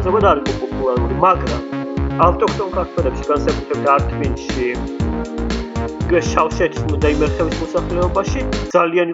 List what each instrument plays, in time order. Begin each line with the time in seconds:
Already playing: analog polysynth C4 D#4 G#4 C5
0.08 analog synth bass G#2
0.21 analog synth bass G#1, kick
0.46 analog synth bass G#1, snare
0.72 analog synth bass G#1
0.97 analog synth bass C#2, analog polysynth C#4 F4 G#4 C#5, kick
1.09 analog synth bass C#2
1.35 analog synth bass C#2
1.47 analog synth bass C#2, snare
1.72 analog synth bass C#3
1.97 analog synth bass C#2, kick
2.10 analog synth bass C#3
2.23 analog synth bass C#2, kick
2.48 analog synth bass C#2, snare
2.73 analog synth bass C#2
2.98 analog synth bass A#1, analog polysynth C#4 F4 G#4 A#4, kick, closed hi-hat
3.11 analog synth bass A#1
3.23 closed hi-hat
3.36 analog synth bass A#1, closed hi-hat
3.49 analog synth bass A#1, snare, closed hi-hat
3.74 analog synth bass A#2, closed hi-hat
3.87 closed hi-hat
3.99 analog synth bass A#1, kick, closed hi-hat
4.12 analog synth bass A#2
4.24 analog synth bass A#1, kick, closed hi-hat
4.37 closed hi-hat
4.49 analog synth bass A#1, snare, closed hi-hat
4.75 analog synth bass A#1, closed hi-hat
4.87 closed hi-hat
5.00 analog synth bass A#1, analog polysynth A#3 D#4 G4 A#4, kick, closed hi-hat
5.13 analog synth bass A#1
5.25 closed hi-hat
5.38 analog synth bass A#1, closed hi-hat
5.50 analog synth bass A#1, snare, closed hi-hat
5.76 analog synth bass A#2, kick, closed hi-hat
5.88 closed hi-hat
6.00 analog synth bass A#1, kick, closed hi-hat
6.13 analog synth bass A#2
6.26 analog synth bass A#1, kick, closed hi-hat
6.39 closed hi-hat
6.51 analog synth bass A#1, closed hi-hat, high tom
6.76 analog synth bass A#1, closed hi-hat, mid tom
6.89 closed hi-hat, floor tom
7.02 analog synth bass G#1, analog polysynth C4 D#4 G#4 C5, kick, closed hi-hat, crash
7.14 analog synth bass G#1, closed hi-hat
7.27 kick, closed hi-hat
7.39 analog synth bass G#1, closed hi-hat
7.52 analog synth bass G#1, snare, closed hi-hat
7.65 closed hi-hat
7.77 analog synth bass G#1, closed hi-hat
7.90 analog synth bass G#1, closed hi-hat
8.02 analog synth bass G#1, kick, closed hi-hat
8.15 closed hi-hat
8.27 analog synth bass G#1, kick, closed hi-hat
8.40 analog synth bass G#1, closed hi-hat
8.53 analog synth bass G#1, snare, closed hi-hat
8.66 closed hi-hat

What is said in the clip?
ზოგადად არ იყო პოპულარული მაგრამ ავტოქტონ ქართველებში განსაკუთრებით ართვინში გშავშეთის და იმერხევის მოსახლეობაში ძალიან